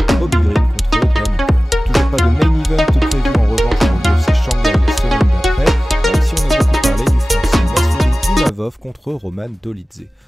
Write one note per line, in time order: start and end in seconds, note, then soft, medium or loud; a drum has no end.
0.00 0.14 D#1 medium
0.00 8.49 G#4 medium
0.00 8.49 C#5 medium
0.00 6.45 F#5 medium
0.09 0.12 C#4 loud
0.09 kick loud
0.09 snare loud
0.09 mid tom medium
0.32 0.49 D#2 medium
0.32 0.37 F4 medium
0.32 closed hi-hat medium
0.56 0.58 D#4 medium
0.56 kick loud
0.79 0.96 D#1 loud
0.79 closed hi-hat medium
0.92 0.96 D#4 loud
1.02 kick loud
1.16 1.19 D#4 medium
1.16 percussion blips medium
1.25 1.42 D#1 medium
1.25 closed hi-hat medium
1.39 1.44 C#4 medium
1.49 kick loud
1.72 1.81 D#1 medium
1.72 1.76 A#4 medium
1.72 closed hi-hat medium
1.85 2.00 D#1 medium
1.95 1.98 C#4 loud
1.95 kick loud
1.95 snare loud
2.18 2.35 D#2 medium
2.18 2.23 F4 medium
2.18 closed hi-hat medium
2.42 2.44 D#4 medium
2.42 kick loud
2.65 2.82 D#1 loud
2.65 closed hi-hat medium
2.78 2.82 D#4 loud
2.88 kick loud
3.02 3.05 D#4 medium
3.02 percussion blips medium
3.11 3.28 D#1 medium
3.11 closed hi-hat loud
3.25 3.30 C#4 medium
3.35 kick loud
3.58 3.67 D#1 medium
3.58 3.62 A#4 medium
3.58 closed hi-hat medium
3.71 3.86 D#1 medium
3.71 percussion blips medium
3.81 3.84 C#4 loud
3.81 kick loud
3.81 snare loud
3.81 mid tom medium
4.04 4.21 D#2 medium
4.04 4.09 F4 medium
4.04 closed hi-hat medium
4.28 4.30 D#4 medium
4.28 kick loud
4.51 4.68 D#1 medium
4.51 closed hi-hat medium
4.65 4.68 D#4 loud
4.74 kick loud
4.88 4.91 D#4 medium
4.88 percussion blips medium
4.98 5.14 D#1 medium
4.98 closed hi-hat loud
5.11 5.16 C#4 medium
5.21 kick loud
5.44 5.53 D#1 medium
5.44 5.51 F#4 medium
5.44 closed hi-hat medium
5.58 5.72 D#1 medium
5.67 5.70 A#4 loud
5.67 kick loud
5.67 snare loud
5.91 6.07 D#1 loud
5.91 5.93 D#4 medium
5.91 closed hi-hat medium
6.04 6.07 A#4 loud
6.14 6.16 D#4 medium
6.14 kick loud
6.14 cabasa medium
6.27 cabasa soft
6.37 6.54 D#1 loud
6.37 closed hi-hat medium
6.37 cabasa medium
6.42 8.49 A#5 medium
6.50 6.54 D#4 loud
6.50 cabasa soft
6.60 kick loud
6.60 cabasa soft
6.74 6.77 D#4 medium
6.74 percussion blips medium
6.74 cabasa soft
6.84 7.00 D#1 medium
6.84 6.90 C#4 medium
6.84 closed hi-hat medium
6.84 cabasa medium
6.97 cabasa soft
7.07 kick loud
7.07 cabasa medium
7.20 cabasa soft
7.30 7.39 D#1 medium
7.30 7.34 A#4 medium
7.30 closed hi-hat medium
7.30 cabasa medium
7.43 7.58 D#1 medium
7.43 percussion blips medium
7.43 cabasa soft
7.52 7.56 C#4 loud
7.52 kick loud
7.52 snare loud
7.52 mid tom medium
7.52 cabasa soft
7.67 cabasa soft
7.77 7.93 D#2 medium
7.77 7.81 F4 medium
7.77 closed hi-hat medium
7.77 cabasa medium
7.77 percussion blips medium
7.91 cabasa soft
8.00 8.02 D#4 medium
8.00 kick loud
8.00 cabasa medium
8.12 cabasa soft
8.23 8.40 D#1 loud
8.23 closed hi-hat medium
8.23 cabasa medium
8.37 8.40 D#4 loud
8.37 cabasa soft
8.46 cabasa medium